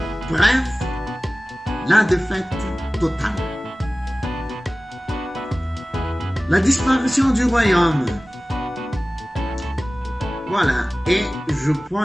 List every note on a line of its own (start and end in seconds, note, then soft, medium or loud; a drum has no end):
0.00 0.35 F#1 medium
0.00 0.11 B3 medium
0.00 0.11 E4 medium
0.00 0.16 E4 medium
0.00 0.11 G#4 medium
0.00 0.16 G#4 medium
0.00 0.11 B4 medium
0.00 0.17 B4 medium
0.00 0.42 E5 medium
0.21 0.28 E2 medium
0.21 0.28 B2 medium
0.21 0.30 B3 medium
0.21 0.30 E4 medium
0.21 0.29 G#4 medium
0.21 0.29 B4 medium
0.21 closed hi-hat soft
0.21 high conga soft
0.38 0.77 B1 loud
0.38 0.59 D3 medium
0.38 0.83 G#5 loud
0.38 kick loud
0.38 closed hi-hat medium
0.38 low conga medium
0.65 0.71 B2 medium
0.65 closed hi-hat medium
0.80 1.05 G#1 medium
0.80 1.02 B2 medium
0.80 0.90 F#3 medium
0.80 0.97 B3 medium
0.80 0.90 B3 medium
0.80 1.01 D4 loud
0.80 0.90 D4 medium
0.80 0.97 D4 medium
0.80 1.02 F#4 medium
0.80 0.97 F#4 medium
0.80 1.02 B4 loud
0.80 0.97 B4 medium
0.80 1.70 A5 loud
0.80 kick medium
0.80 closed hi-hat medium
0.80 low conga medium
1.06 1.13 B2 medium
1.06 1.20 B2 medium
1.06 1.15 B3 soft
1.06 1.15 D4 medium
1.06 1.15 F#4 medium
1.06 1.15 B4 medium
1.06 closed hi-hat soft
1.23 1.45 D3 medium
1.23 kick loud
1.23 cross-stick medium
1.23 closed hi-hat medium
1.23 high conga soft
1.49 1.56 B2 medium
1.49 closed hi-hat soft
1.66 1.87 B2 medium
1.66 1.76 F#3 medium
1.66 1.76 B3 medium
1.66 1.82 B3 medium
1.66 1.87 D4 medium
1.66 1.76 D4 medium
1.66 1.82 D4 medium
1.66 1.88 F#4 medium
1.66 1.83 F#4 medium
1.66 1.88 B4 loud
1.66 1.83 B4 medium
1.66 2.11 G#5 medium
1.66 kick medium
1.66 closed hi-hat medium
1.92 1.98 B2 medium
1.92 2.01 B3 medium
1.92 2.06 D4 medium
1.92 2.01 D4 medium
1.92 2.00 F#4 medium
1.92 2.06 F#4 medium
1.92 2.00 B4 medium
1.92 2.06 B4 medium
1.92 closed hi-hat soft
1.92 high conga medium
2.09 2.33 A1 loud
2.09 2.54 F#5 loud
2.09 kick loud
2.09 cross-stick medium
2.09 closed hi-hat medium
2.09 low conga medium
2.34 2.41 A2 medium
2.34 closed hi-hat medium
2.51 2.76 B1 medium
2.51 2.61 E3 medium
2.51 2.67 A3 medium
2.51 2.61 A3 medium
2.51 2.61 C#4 medium
2.51 2.68 C#4 medium
2.51 2.73 C#4 medium
2.51 2.67 E4 medium
2.51 2.73 E4 medium
2.51 2.68 A4 loud
2.51 2.73 A4 loud
2.51 2.92 E5 loud
2.51 kick medium
2.51 closed hi-hat medium
2.51 high conga medium
2.51 low conga medium
2.77 2.94 C#2 medium
2.77 2.84 A2 medium
2.77 2.87 A3 medium
2.77 2.86 C#4 medium
2.77 2.85 E4 soft
2.77 2.86 E4 medium
2.77 2.86 A4 medium
2.77 2.85 A4 soft
2.77 closed hi-hat soft
2.94 3.33 B1 medium
2.94 3.15 A2 medium
2.94 3.84 E5 loud
2.94 kick loud
2.94 cross-stick loud
2.94 closed hi-hat medium
2.94 high conga medium
3.21 3.27 A2 medium
3.21 closed hi-hat medium
3.36 3.58 C#3 medium
3.36 3.46 E3 medium
3.36 3.47 A3 medium
3.36 3.53 A3 medium
3.36 3.58 C#4 medium
3.36 3.47 C#4 medium
3.36 3.54 C#4 medium
3.36 3.58 E4 medium
3.36 3.54 E4 loud
3.36 3.59 A4 loud
3.36 3.54 A4 loud
3.36 kick medium
3.36 closed hi-hat medium
3.36 low conga medium
3.64 3.70 A2 medium
3.64 3.73 A3 soft
3.64 3.72 C#4 medium
3.64 3.72 E4 medium
3.64 3.72 A4 medium
3.64 high conga soft
3.80 4.19 B1 loud
3.80 4.01 D3 medium
3.80 4.25 G#5 loud
3.80 kick loud
3.80 closed hi-hat medium
3.80 low conga medium
4.06 4.12 B2 medium
4.06 closed hi-hat medium
4.23 4.47 A1 medium
4.23 4.43 B2 medium
4.23 4.32 F#3 medium
4.23 4.32 B3 medium
4.23 4.39 B3 medium
4.23 4.44 D4 loud
4.23 4.33 D4 medium
4.23 4.39 D4 medium
4.23 4.44 F#4 medium
4.23 4.39 F#4 medium
4.23 4.44 B4 loud
4.23 4.40 B4 medium
4.23 4.63 A5 loud
4.23 kick medium
4.23 closed hi-hat medium
4.23 low conga medium
4.49 4.62 B2 medium
4.49 4.55 B2 medium
4.49 4.58 B3 medium
4.49 4.58 D4 medium
4.49 4.58 F#4 medium
4.49 4.57 B4 medium
4.49 closed hi-hat soft
4.66 4.86 D3 loud
4.66 5.37 F#5 loud
4.66 kick loud
4.66 cross-stick loud
4.66 closed hi-hat medium
4.66 high conga medium
4.91 4.98 B2 medium
4.91 closed hi-hat soft
5.08 5.29 D3 medium
5.08 5.18 F#3 medium
5.08 5.18 B3 medium
5.08 5.25 B3 medium
5.08 5.29 D4 medium
5.08 5.18 D4 medium
5.08 5.25 D4 medium
5.08 5.30 F#4 medium
5.08 5.25 F#4 medium
5.08 5.30 B4 loud
5.08 5.25 B4 medium
5.08 kick medium
5.08 closed hi-hat medium
5.34 5.40 B2 medium
5.34 5.44 B3 medium
5.34 5.48 D4 medium
5.34 5.43 D4 medium
5.34 5.48 F#4 medium
5.34 5.43 F#4 medium
5.34 5.43 B4 medium
5.34 5.48 B4 medium
5.34 6.40 E5 loud
5.34 closed hi-hat soft
5.34 high conga medium
5.51 5.75 E2 loud
5.51 kick loud
5.51 cross-stick medium
5.51 closed hi-hat medium
5.51 low conga medium
5.77 5.83 E2 medium
5.77 5.83 B2 medium
5.77 closed hi-hat medium
5.93 6.18 E2 medium
5.93 6.03 G#3 medium
5.93 6.03 B3 medium
5.93 6.10 B3 loud
5.93 6.14 E4 medium
5.93 6.03 E4 medium
5.93 6.10 E4 loud
5.93 6.15 G#4 medium
5.93 6.10 G#4 loud
5.93 6.15 B4 loud
5.93 6.10 B4 loud
5.93 kick medium
5.93 closed hi-hat medium
5.93 high conga medium
5.93 low conga medium
6.19 6.25 E2 medium
6.19 6.36 F#2 medium
6.19 6.25 B2 medium
6.19 6.28 B3 medium
6.19 6.28 E4 medium
6.19 6.26 G#4 soft
6.19 6.28 G#4 medium
6.19 6.26 B4 soft
6.19 6.28 B4 medium
6.19 closed hi-hat soft
6.36 6.75 E2 loud
6.36 7.26 D5 medium
6.36 kick loud
6.36 cross-stick loud
6.36 closed hi-hat medium
6.36 high conga medium
6.63 6.69 E2 medium
6.63 6.69 B2 medium
6.63 closed hi-hat medium
6.78 6.89 G#3 medium
6.78 6.95 B3 medium
6.78 6.89 B3 medium
6.78 7.00 E4 medium
6.78 6.95 E4 medium
6.78 6.89 E4 medium
6.78 7.00 G#4 medium
6.78 6.95 G#4 loud
6.78 7.01 B4 loud
6.78 6.95 B4 loud
6.78 kick medium
6.78 closed hi-hat medium
6.78 low conga medium
7.05 7.11 E2 medium
7.05 7.12 B2 medium
7.05 7.14 B3 medium
7.05 7.13 E4 medium
7.05 7.13 G#4 medium
7.05 7.13 B4 medium
7.05 high conga medium
7.22 7.61 B1 loud
7.22 7.43 D3 medium
7.22 7.65 F#5 loud
7.22 kick loud
7.22 closed hi-hat medium
7.22 low conga medium
7.48 7.54 B2 medium
7.48 closed hi-hat medium
7.64 7.89 G#1 medium
7.64 7.85 B2 medium
7.64 7.74 F#3 medium
7.64 7.81 B3 medium
7.64 7.74 B3 medium
7.64 7.85 D4 medium
7.64 7.81 D4 medium
7.64 7.75 D4 medium
7.64 7.86 F#4 medium
7.64 7.81 F#4 medium
7.64 7.86 B4 loud
7.64 7.81 B4 loud
7.64 8.08 F#5 medium
7.64 kick medium
7.64 closed hi-hat medium
7.64 low conga medium
7.91 8.04 B2 medium
7.91 7.97 B2 medium
7.91 8.00 B3 soft
7.91 7.99 D4 medium
7.91 7.99 F#4 medium
7.91 7.99 B4 medium
7.91 closed hi-hat soft
8.07 8.28 D3 medium
8.07 8.17 F#5 loud
8.07 kick loud
8.07 cross-stick loud
8.07 closed hi-hat medium
8.07 high conga medium
8.17 8.25 E5 medium
8.27 8.96 F#5 loud
8.33 8.40 B2 medium
8.33 closed hi-hat soft
8.50 8.71 B2 medium
8.50 8.60 F#3 medium
8.50 8.66 B3 medium
8.50 8.60 B3 medium
8.50 8.71 D4 medium
8.50 8.66 D4 medium
8.50 8.61 D4 medium
8.50 8.71 F#4 medium
8.50 8.66 F#4 medium
8.50 8.72 B4 loud
8.50 8.67 B4 medium
8.50 kick medium
8.50 closed hi-hat medium
8.76 8.83 B2 medium
8.76 8.85 B3 medium
8.76 8.90 D4 medium
8.76 8.85 D4 medium
8.76 8.90 F#4 medium
8.76 8.85 F#4 medium
8.76 8.90 B4 medium
8.76 8.85 B4 medium
8.76 closed hi-hat soft
8.76 high conga medium
8.92 9.17 A1 medium
8.92 9.34 A5 loud
8.92 kick loud
8.92 cross-stick medium
8.92 closed hi-hat medium
8.92 low conga medium
9.18 9.26 A2 medium
9.18 closed hi-hat medium
9.35 9.60 B1 loud
9.35 9.45 E3 medium
9.35 9.52 A3 medium
9.35 9.46 A3 medium
9.35 9.56 C#4 medium
9.35 9.52 C#4 medium
9.35 9.46 C#4 medium
9.35 9.57 E4 medium
9.35 9.52 E4 medium
9.35 9.57 A4 loud
9.35 9.52 A4 medium
9.35 9.81 A5 loud
9.35 kick medium
9.35 closed hi-hat medium
9.35 high conga medium
9.35 low conga medium
9.62 9.78 C#2 medium
9.62 9.69 A2 medium
9.62 9.71 A3 medium
9.62 9.70 C#4 medium
9.62 9.70 E4 medium
9.62 9.70 A4 medium
9.62 closed hi-hat soft
9.78 10.17 B1 loud
9.78 9.99 A2 medium
9.78 10.68 B4 medium
9.78 kick loud
9.78 cross-stick loud
9.78 closed hi-hat loud
9.78 high conga medium
10.05 10.11 A2 medium
10.05 closed hi-hat medium
10.20 10.42 C#3 medium
10.20 10.31 E3 medium
10.20 10.37 A3 medium
10.20 10.31 A3 medium
10.20 10.42 C#4 medium
10.20 10.37 C#4 medium
10.20 10.31 C#4 medium
10.20 10.42 E4 medium
10.20 10.37 E4 medium
10.20 10.37 A4 medium
10.20 10.42 A4 loud
10.20 kick medium
10.20 closed hi-hat medium
10.20 low conga medium
10.47 10.54 A2 medium
10.47 10.56 A3 soft
10.47 10.55 C#4 medium
10.47 10.55 E4 medium
10.47 10.55 A4 medium
10.47 high conga soft
10.63 11.03 B1 loud
10.63 10.84 B2 medium
10.63 10.92 D5 loud
10.63 kick loud
10.63 closed hi-hat medium
10.63 low conga medium
10.90 10.97 B2 medium
10.90 11.53 B4 loud
10.90 closed hi-hat medium
11.05 11.31 A1 loud
11.05 11.27 A2 medium
11.05 11.17 F#3 medium
11.05 11.22 B3 medium
11.05 11.17 B3 medium
11.05 11.27 D4 loud
11.05 11.22 D4 medium
11.05 11.17 D4 medium
11.05 11.27 F#4 medium
11.05 11.22 F#4 medium
11.05 11.28 B4 loud
11.05 11.23 B4 medium
11.05 kick medium
11.05 closed hi-hat medium
11.05 low conga medium
11.33 11.46 B2 medium
11.33 11.40 B2 medium
11.33 11.41 B3 soft
11.33 11.41 D4 soft
11.33 11.41 F#4 medium
11.33 11.41 B4 medium
11.33 closed hi-hat soft
11.49 11.70 D3 medium
11.49 11.88 A4 medium
11.49 kick loud
11.49 cross-stick loud
11.49 closed hi-hat medium
11.49 high conga soft
11.75 11.82 B2 medium
11.75 closed hi-hat soft